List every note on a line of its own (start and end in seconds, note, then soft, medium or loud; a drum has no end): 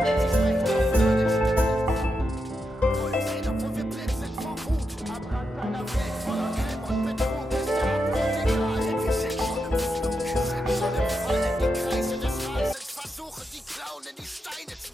0.00 0.90 F2 medium
0.00 0.31 C3 medium
0.00 0.17 A4 medium
0.00 0.44 A4 medium
0.00 0.17 C5 medium
0.00 0.16 F5 medium
0.05 0.65 D5 medium
0.17 0.32 C5 soft
0.17 0.32 F5 medium
0.17 bombo low medium
0.32 0.62 A3 medium
0.32 0.62 A4 medium
0.32 0.63 C5 medium
0.32 0.63 F5 medium
0.32 bombo low medium
0.32 shaker loud
0.62 0.92 C3 medium
0.62 0.79 A4 medium
0.62 0.79 C5 medium
0.62 0.78 F5 medium
0.67 0.94 G4 medium
0.67 0.95 C5 medium
0.79 0.91 C5 soft
0.79 0.94 F5 medium
0.79 bombo low medium
0.93 2.15 A2 medium
0.93 1.24 E4 medium
0.93 1.25 A4 medium
0.93 1.25 C5 medium
0.93 1.24 E5 medium
0.93 1.25 A5 medium
0.93 bombo low medium
0.93 shaker loud
0.98 1.86 A4 medium
0.98 1.86 C5 medium
1.25 1.56 E3 medium
1.25 1.41 E4 medium
1.25 1.40 A4 medium
1.25 1.40 E5 soft
1.25 1.40 A5 medium
1.41 1.56 E4 soft
1.41 1.56 A4 medium
1.41 1.56 A5 medium
1.41 bombo low medium
1.56 1.87 C4 medium
1.56 1.88 E4 medium
1.56 1.88 A4 medium
1.56 1.88 C5 medium
1.56 1.87 E5 medium
1.56 1.88 A5 medium
1.56 bombo low medium
1.56 shaker medium
1.87 2.18 E3 soft
1.87 2.03 E4 medium
1.87 2.03 A4 medium
1.87 2.03 E5 medium
1.87 2.02 A5 medium
1.87 bombo rim medium
1.87 bombo low medium
2.03 2.20 E4 soft
2.03 2.20 A4 medium
2.03 2.19 A5 medium
2.03 bombo low medium
2.19 2.80 C3 medium
2.19 bombo low medium
2.50 3.00 G3 soft
2.50 3.01 C4 soft
2.50 3.01 E4 soft
2.82 3.43 G2 medium
2.82 3.11 G4 medium
2.82 3.11 C5 medium
2.82 bombo low medium
3.13 3.38 G3 soft
3.13 3.38 C4 soft
3.13 3.39 E4 soft
3.13 4.35 C5 medium
3.13 4.34 E5 medium
3.13 bombo rim soft
3.44 4.05 A2 medium
3.44 bombo low medium
3.75 4.26 A3 soft
3.75 4.26 C4 soft
3.75 4.26 E4 soft
4.06 4.67 E2 medium
4.06 bombo low medium
4.38 4.63 A3 soft
4.38 4.63 C4 soft
4.38 4.64 E4 soft
4.38 bombo rim soft
4.69 5.30 E2 medium
4.69 bombo low medium
5.00 5.50 G#3 soft
5.00 5.51 B3 soft
5.00 5.51 E4 soft
5.31 5.92 B2 medium
5.31 bombo low medium
5.62 5.88 G#3 soft
5.62 5.88 B3 soft
5.62 5.88 E4 soft
5.62 5.77 G#4 medium
5.62 bombo rim soft
5.80 5.94 B4 medium
5.94 6.55 F2 medium
5.94 6.23 C5 medium
5.94 bombo low medium
6.26 6.76 A3 soft
6.26 6.76 C4 soft
6.26 6.76 F4 soft
6.26 6.41 D5 medium
6.42 6.56 E5 medium
6.57 7.18 C3 medium
6.57 6.87 F5 medium
6.57 bombo low medium
6.88 7.14 A3 soft
6.88 7.14 C4 soft
6.88 7.14 F4 soft
6.88 7.18 E5 medium
6.88 bombo low soft
7.19 7.81 C3 medium
7.19 7.50 E4 medium
7.19 7.51 G4 medium
7.19 7.50 C5 medium
7.19 7.49 E5 medium
7.19 7.50 G5 medium
7.19 bombo low medium
7.50 8.02 G3 soft
7.50 8.02 C4 soft
7.50 7.67 E4 soft
7.50 8.02 E4 soft
7.50 7.65 G4 medium
7.50 7.66 C5 medium
7.50 7.66 C5 soft
7.50 7.67 E5 soft
7.50 7.66 G5 medium
7.50 bombo low soft
7.66 7.82 E4 soft
7.66 8.16 A4 medium
7.66 7.81 C5 soft
7.66 8.16 D5 medium
7.66 7.81 G5 soft
7.82 8.44 G2 medium
7.82 8.13 E4 medium
7.82 8.14 G4 medium
7.82 8.13 C5 medium
7.82 8.12 E5 medium
7.82 8.14 G5 medium
7.82 bombo low medium
8.13 8.39 G3 soft
8.13 8.40 C4 soft
8.13 8.29 E4 soft
8.13 8.40 E4 soft
8.13 8.28 C5 medium
8.13 8.47 C5 medium
8.13 8.29 E5 soft
8.13 8.48 E5 medium
8.13 8.28 G5 medium
8.13 bombo rim soft
8.13 bombo low soft
8.29 8.45 E4 soft
8.29 8.45 C5 soft
8.29 8.45 G5 soft
8.44 9.07 A2 medium
8.44 8.76 E4 medium
8.44 9.40 E4 medium
8.44 8.76 A4 medium
8.44 9.40 A4 medium
8.44 8.76 C5 medium
8.44 8.76 E5 medium
8.44 8.77 A5 medium
8.44 bombo low medium
8.75 9.27 A3 soft
8.75 9.27 C4 soft
8.75 8.92 E4 soft
8.75 9.28 E4 soft
8.75 8.92 C5 medium
8.75 8.93 E5 soft
8.75 8.91 A5 medium
8.75 bombo low soft
8.93 9.07 E4 soft
8.93 9.07 C5 soft
8.93 9.07 A5 soft
9.07 9.70 E2 medium
9.07 9.39 E4 medium
9.07 9.39 A4 medium
9.07 9.39 C5 medium
9.07 9.38 E5 medium
9.07 9.40 A5 medium
9.07 bombo low medium
9.39 9.65 A3 soft
9.39 9.65 C4 soft
9.39 9.55 E4 medium
9.39 9.65 E4 soft
9.39 9.55 C5 medium
9.39 9.55 E5 medium
9.39 9.54 A5 medium
9.39 bombo rim soft
9.39 bombo low soft
9.55 9.70 E4 soft
9.55 9.71 C5 medium
9.55 9.71 A5 medium
9.70 10.33 E2 medium
9.70 10.01 E4 medium
9.70 10.03 G#4 medium
9.70 10.02 B4 medium
9.70 10.01 E5 medium
9.70 10.02 G#5 medium
9.70 bombo low medium
10.02 10.53 G#3 soft
10.02 10.53 B3 soft
10.02 10.18 E4 soft
10.02 10.53 E4 soft
10.02 10.17 B4 medium
10.02 10.18 E5 soft
10.02 10.17 G#5 medium
10.02 bombo low soft
10.18 10.34 E4 soft
10.18 10.34 B4 soft
10.18 10.34 G#5 medium
10.34 10.95 B2 medium
10.34 10.65 E4 medium
10.34 10.66 G#4 medium
10.34 10.66 B4 medium
10.34 10.65 E5 medium
10.34 10.66 G#5 medium
10.34 bombo low medium
10.65 10.90 G#3 soft
10.65 10.90 B3 soft
10.65 10.91 E4 soft
10.65 10.82 E4 medium
10.65 10.80 G4 medium
10.65 10.81 B4 medium
10.65 10.81 B4 soft
10.65 10.82 E5 medium
10.65 10.80 G#5 medium
10.65 bombo rim soft
10.65 bombo low soft
10.80 10.98 E4 soft
10.80 10.86 G#4 medium
10.80 10.97 B4 soft
10.80 10.88 D5 medium
10.80 10.97 G#5 soft
10.96 11.58 F2 medium
10.96 11.28 A4 medium
10.96 11.29 C5 medium
10.96 11.01 D5 medium
10.96 11.27 E5 medium
10.96 bombo low medium
11.00 11.26 C5 medium
11.27 11.78 A3 soft
11.27 11.79 C4 soft
11.27 11.79 F4 soft
11.27 11.57 A4 medium
11.27 11.45 A4 soft
11.27 11.45 C5 soft
11.27 11.57 D5 medium
11.27 11.44 F5 soft
11.27 bombo rim soft
11.27 bombo low medium
11.45 11.61 C5 soft
11.45 11.60 F5 soft
11.45 bombo low soft
11.58 12.21 C3 medium
11.58 12.03 F4 medium
11.58 11.92 A4 medium
11.58 12.04 C5 medium
11.58 11.93 C5 medium
11.58 bombo low medium
11.62 11.93 F5 medium
11.91 12.16 A3 soft
11.91 12.17 C4 soft
11.91 12.17 F4 soft
11.91 12.08 A4 soft
11.91 12.08 C5 soft
11.91 12.07 F5 medium
11.91 bombo rim soft
11.91 bombo low soft
12.09 12.23 C5 soft
12.09 12.24 F5 soft
12.23 12.74 C3 medium
12.23 12.55 E4 medium
12.23 12.55 G4 medium
12.23 12.55 C5 medium
12.23 12.54 E5 medium
12.23 12.55 G5 medium
12.23 bombo low medium
12.54 12.74 G3 soft
12.54 12.74 C4 soft
12.54 12.74 E4 soft
12.54 12.71 E4 soft
12.54 12.70 C5 medium
12.54 12.70 E5 soft
12.54 12.69 G5 medium
12.54 bombo low soft
12.58 12.70 A4 medium
12.58 12.71 D5 medium
12.70 12.74 G5 soft